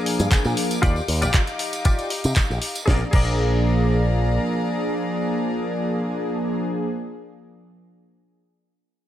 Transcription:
Already playing: analog synth pad F3 A#3 D4 G#4, string section A#4 F5 G#5 D6
0.06 open hi-hat
0.19 picked electric bass G2, closed hi-hat, tambourine
0.31 muted clean electric guitar stroke, kick, clap, closed hi-hat, tambourine
0.44 picked electric bass A#2, muted clean electric guitar stroke, tambourine
0.57 open hi-hat
0.71 closed hi-hat, tambourine
0.82 picked electric bass D#2, string section D#4 G4, clean electric guitar F4 G4 D5, kick, closed hi-hat, tambourine
0.96 tambourine
1.08 picked electric bass D#2, open hi-hat
1.22 picked electric bass A#1, clean electric guitar F4 G4 D5, closed hi-hat, tambourine
1.34 kick, clap, closed hi-hat, tambourine
1.47 closed hi-hat, tambourine
1.59 muted clean electric guitar stroke, open hi-hat
1.73 closed hi-hat, tambourine
1.85 clean electric guitar F4 G4 D5, kick, closed hi-hat, tambourine
1.99 closed hi-hat, tambourine
2.10 open hi-hat
2.24 picked electric bass C3, closed hi-hat, tambourine
2.36 muted clean electric guitar stroke, kick, clap, closed hi-hat, tambourine
2.50 picked electric bass A#1, muted clean electric guitar stroke, tambourine
2.62 open hi-hat
2.75 closed hi-hat, tambourine
2.86 picked electric bass A#1, analog synth pad F3 A#3 D4 G#4, clean electric guitar G#4 A#4, string section G#4 D5 F5 A#5, kick, snare
2.90 clean electric guitar D5
3.11 picked electric bass A#1, analog synth pad F3 A#3 D4 G#4, clean electric guitar G#4 A#4, kick, crash
3.15 clean electric guitar D5

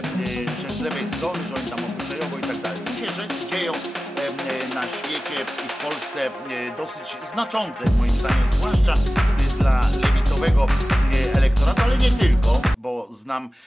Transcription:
0.04 synth pluck D#3, snare, closed hi-hat
0.14 synth pluck F#3
0.25 analog synth bass G#1, synth pluck G#3, open hi-hat
0.36 synth pluck B3, closed hi-hat
0.47 synth pluck D#3, snare, closed hi-hat
0.58 synth pluck F#3
0.69 analog synth bass G#1, synth pluck G#3, open hi-hat
0.80 synth pluck B3, closed hi-hat
0.90 synth pluck F3, snare, closed hi-hat, shaker
1.01 synth pluck G#3, shaker
1.12 analog synth bass C#2, synth pluck C#4, snare, open hi-hat
1.23 synth pluck F4, closed hi-hat, shaker
1.34 synth pluck F3, snare, closed hi-hat, shaker
1.45 synth pluck G#3, shaker
1.56 analog synth bass C#2, synth pluck C#4, snare, open hi-hat
1.67 synth pluck F4, closed hi-hat, shaker
1.77 synth pluck F3, snare, closed hi-hat, shaker
1.88 synth pluck G#3, shaker
1.99 analog synth bass C#2, synth pluck C#4, snare, open hi-hat
2.10 synth pluck F4, closed hi-hat, shaker
2.21 synth pluck F3, snare, closed hi-hat, shaker
2.32 synth pluck G#3, shaker
2.43 analog synth bass C#2, synth pluck C#4, snare, open hi-hat
2.53 synth pluck F4, closed hi-hat, shaker
2.64 synth pluck F3, snare, closed hi-hat, shaker
2.75 synth pluck G#3, shaker
2.86 analog synth bass C#2, synth pluck C#4, snare, open hi-hat
2.97 synth pluck F4, closed hi-hat, shaker
3.08 synth pluck F3, snare, closed hi-hat, shaker
3.19 synth pluck G#3, shaker
3.30 analog synth bass C#2, synth pluck C#4, snare, open hi-hat
3.41 synth pluck F4, closed hi-hat, shaker
3.52 synth pluck F3, snare, closed hi-hat, shaker
3.62 synth pluck G#3, shaker
3.73 analog synth bass C#2, synth pluck C#4, snare, open hi-hat
3.84 synth pluck F4, closed hi-hat, shaker
3.95 synth pluck F3, snare, closed hi-hat, shaker
4.06 synth pluck G#3, shaker
4.17 analog synth bass C#2, synth pluck C#4, snare, open hi-hat
4.28 synth pluck F4, closed hi-hat, shaker
4.39 synth pluck F3, snare, closed hi-hat, shaker
4.50 synth pluck G#3, snare, shaker
4.60 analog synth bass A#1, synth pluck C#4, snare, open hi-hat
4.71 synth pluck F4, snare, closed hi-hat, shaker
4.82 synth pluck F3, snare, closed hi-hat, shaker
4.93 synth pluck G#3, snare, shaker
5.04 analog synth bass A#1, synth pluck C#4, snare, open hi-hat
5.15 synth pluck F4, snare, closed hi-hat, shaker
5.26 synth pluck F3, snare, closed hi-hat, shaker
5.37 synth pluck G#3, snare, shaker
5.47 analog synth bass A#1, synth pluck C#4, snare, open hi-hat
5.58 synth pluck F4, snare, closed hi-hat, shaker
5.69 synth pluck F3, snare, closed hi-hat, shaker
5.80 synth pluck G#3, snare, shaker
5.91 analog synth bass A#1, synth pluck C#4, snare, open hi-hat
6.02 synth pluck F4, snare, closed hi-hat, shaker
6.13 synth pluck F3
6.24 synth pluck G#3
6.34 synth pluck F3
6.45 synth pluck G#3
6.56 synth pluck F3
6.67 synth pluck G#3
6.78 synth pluck F3
6.89 synth pluck G#3
7.00 synth pluck F3
7.10 synth pluck G#3
7.21 synth pluck F3
7.32 synth pluck G#3
7.43 synth pluck F3
7.54 synth pluck G#3
7.65 synth pluck F3
7.76 synth pluck G#3
7.87 synth pluck F#3, kick, closed hi-hat, crash, shaker
7.97 synth pluck G#3, shaker
8.08 analog synth bass F#1, synth pluck C#4, open hi-hat
8.19 synth pluck F#4, closed hi-hat, shaker
8.30 synth pluck F#3, kick, clap, closed hi-hat, shaker
8.41 synth pluck G#3, shaker
8.52 analog synth bass F#1, synth pluck C#4, open hi-hat
8.63 synth pluck F#4, closed hi-hat, shaker
8.73 synth pluck F#3, kick, closed hi-hat, shaker
8.84 synth pluck G#3, shaker
8.95 analog synth bass F#1, synth pluck C#4, open hi-hat
9.06 synth pluck F#4, closed hi-hat, shaker
9.17 synth pluck F#3, kick, clap, closed hi-hat, shaker
9.28 synth pluck G#3, shaker
9.38 analog synth bass F#1, synth pluck C#4, open hi-hat
9.49 synth pluck F#4, closed hi-hat, shaker
9.60 synth pluck F#3, kick, closed hi-hat, shaker
9.71 synth pluck G#3, shaker
9.82 analog synth bass F#1, synth pluck C#4, open hi-hat
9.93 synth pluck F#4, closed hi-hat, shaker
10.04 synth pluck F#3, kick, clap, closed hi-hat, shaker
10.15 synth pluck G#3, shaker
10.26 analog synth bass F#1, synth pluck C#4, open hi-hat
10.36 synth pluck F#4, closed hi-hat, shaker
10.47 synth pluck F#3, kick, closed hi-hat, shaker
10.58 synth pluck G#3, shaker
10.69 analog synth bass F#1, synth pluck C#4, clap, open hi-hat
10.80 synth pluck F#4, closed hi-hat, shaker
10.91 synth pluck F#3, kick, clap, closed hi-hat, shaker
11.02 synth pluck G#3, shaker
11.13 analog synth bass F#1, synth pluck C#4, open hi-hat
11.23 synth pluck F#4, closed hi-hat, shaker
11.34 synth pluck D#3, kick, closed hi-hat, shaker
11.45 synth pluck F#3, shaker
11.56 analog synth bass G#1, synth pluck G#3, open hi-hat
11.67 synth pluck B3, closed hi-hat, shaker
11.78 synth pluck D#3, kick, clap, closed hi-hat, shaker
11.89 synth pluck F#3, shaker
12.00 analog synth bass G#1, synth pluck G#3, open hi-hat
12.11 synth pluck B3, closed hi-hat, shaker
12.21 synth pluck D#3, kick, closed hi-hat, shaker
12.32 synth pluck F#3, shaker
12.43 analog synth bass G#1, synth pluck G#3, open hi-hat
12.54 synth pluck B3, closed hi-hat, shaker
12.65 synth pluck D#3, kick, clap, closed hi-hat, shaker

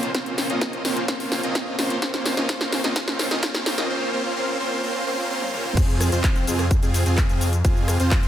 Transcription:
Already playing: detuned saw bass C#2
0.03 closed hi-hat
0.15 detuned saw bass C#2, supersaw synth A#3 C4 C#4 F4 C5, kick, snare, closed hi-hat
0.26 closed hi-hat
0.38 snare, open hi-hat
0.50 detuned saw bass C#2, supersaw synth A#3 C4 C#4 F4 D#5, closed hi-hat
0.61 kick, snare, closed hi-hat
0.73 closed hi-hat
0.85 detuned saw bass C#2, supersaw synth A#3 C4 C#4 F4 C5, snare, open hi-hat
0.97 closed hi-hat
1.08 detuned saw bass C#2, supersaw synth A#3 C4 C#4 F4 C5, kick, snare, closed hi-hat
1.20 open hi-hat
1.32 snare, open hi-hat
1.44 detuned saw bass C#2, supersaw synth A#3 C4 C#4 F4 D#5, closed hi-hat
1.55 kick, snare, closed hi-hat
1.79 detuned saw bass C#2, supersaw synth A#3 C4 C#4 F4 C5, snare, open hi-hat
1.90 closed hi-hat
2.02 detuned saw bass C#2, supersaw synth A#3 C4 C#4 F4 C5, kick, snare, closed hi-hat
2.14 snare, closed hi-hat
2.26 snare, open hi-hat
2.37 detuned saw bass C#2, supersaw synth A#3 C4 C#4 F4 D#5, snare, closed hi-hat
2.49 detuned saw bass C#2, supersaw synth A#3 C4 C#4 F4 C5, kick, snare, closed hi-hat
2.61 snare, closed hi-hat
2.73 snare, open hi-hat
2.84 detuned saw bass C#2, supersaw synth A#3 C4 C#4 F4 D#5, snare, closed hi-hat
2.96 detuned saw bass C#2, supersaw synth A#3 C4 C#4 F4 C5, kick, snare, closed hi-hat
3.08 snare
3.19 snare, open hi-hat
3.31 detuned saw bass C#2, supersaw synth A#3 C4 C#4 F4 D#5, snare, closed hi-hat
3.43 detuned saw bass C#2, supersaw synth A#3 C4 C#4 F4 C5, kick, snare, closed hi-hat
3.55 snare
3.66 snare, open hi-hat
3.78 detuned saw bass C#2, supersaw synth A#3 C4 C#4 F4 D#5, snare, closed hi-hat
3.90 supersaw synth A#3 C4 C#4 F4 C5
4.13 supersaw synth A#3 C4 C#4 F4 C5
4.36 supersaw synth A#3 C4 C#4 F4 C5
4.60 supersaw synth A#3 C4 C#4 F4 C5
4.83 supersaw synth A#3 C4 C#4 F4 C5
5.07 supersaw synth A#3 C4 C#4 F4 C5
5.30 supersaw synth A#3 C4 C#4 F4 C5
5.42 high tom
5.54 supersaw synth A#3 C4 C#4 F4 C5, mid tom
5.65 mid tom
5.77 detuned saw bass F2, supersaw synth C4 F4 G#4, kick, closed hi-hat, crash, cabasa
5.90 cabasa
6.01 cross-stick, open hi-hat, cabasa
6.12 detuned saw bass F2, supersaw synth C4 F4 C5, closed hi-hat, cabasa
6.24 kick, clap, closed hi-hat, cabasa
6.36 closed hi-hat, cabasa
6.47 detuned saw bass F2, supersaw synth C4 F4 G#4, open hi-hat, cabasa
6.59 cross-stick, closed hi-hat, cabasa
6.71 kick, closed hi-hat, cabasa
6.83 detuned saw bass F2, supersaw synth C4 F4 G#4, closed hi-hat, cabasa
6.94 open hi-hat, cabasa
7.06 detuned saw bass F2, supersaw synth C4 F4 G#4, closed hi-hat, cabasa
7.18 kick, clap, closed hi-hat, cabasa
7.29 detuned saw bass F2, supersaw synth C4 F4 G#4, closed hi-hat, cabasa
7.41 open hi-hat, cabasa
7.53 closed hi-hat, cabasa
7.65 detuned saw bass F2, supersaw synth C4 F4 G#4, kick, closed hi-hat, cabasa
7.77 cabasa
7.88 cross-stick, open hi-hat, cabasa
8.00 detuned saw bass F2, supersaw synth C4 F4 C5, closed hi-hat, cabasa
8.11 kick, clap, closed hi-hat, cabasa
8.23 closed hi-hat, cabasa

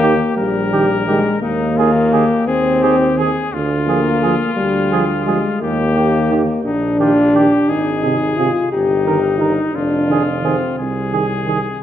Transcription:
Already playing: tuba D#2, french horn A#3, trumpet G4
0.02 trombone D#3, flugelhorn G4
0.37 tuba A#1, french horn G3, trumpet A#4
0.72 trombone D#3, flugelhorn G4
1.07 trombone D#3, french horn G#3, flugelhorn G4
1.42 tuba D#2, french horn A#3, trumpet D#4
1.77 trombone D#3, trumpet F4, flugelhorn G#4
2.12 trombone D#3, trumpet G4, flugelhorn G#4
2.47 tuba D#2, french horn C4, trumpet G#4
2.82 trombone D#3, trumpet G4, flugelhorn G#4
3.17 trombone D#3, trumpet G#4, flugelhorn G#4
3.53 tuba D2, trumpet F4
3.88 trombone F3, french horn A#3, flugelhorn G#4
4.22 trombone F3, flugelhorn G#4
4.57 tuba D2, french horn G3
4.92 trombone F3, flugelhorn G#4
5.26 trombone F3, french horn G#3, flugelhorn G#4
5.61 tuba D#2, french horn A#3, trumpet G4
5.96 trombone D#3, flugelhorn G4
6.30 trombone D#3, flugelhorn G4
6.65 tuba A#1, french horn D4, trumpet D#4
6.99 trombone D#3, trumpet F4, flugelhorn G4
7.34 trombone D#3, flugelhorn G4, trumpet G4
7.69 tuba G#1, french horn D#4, trumpet G#4
8.03 trombone C3, flugelhorn G#4
8.37 trombone C3, french horn F4, flugelhorn G#4
8.72 tuba G1, trumpet D#4, french horn G4
9.06 trombone D#3, flugelhorn A#4
9.40 trombone D#3, french horn D#4, flugelhorn A#4
9.75 tuba F1, french horn D4, trumpet F4
10.08 trombone D#3, flugelhorn G#4
10.43 trombone D#3, french horn C4, flugelhorn G#4
10.78 tuba C2, trumpet G#4
11.12 trombone D#3, flugelhorn G#4
11.46 trombone D#3, flugelhorn G#4

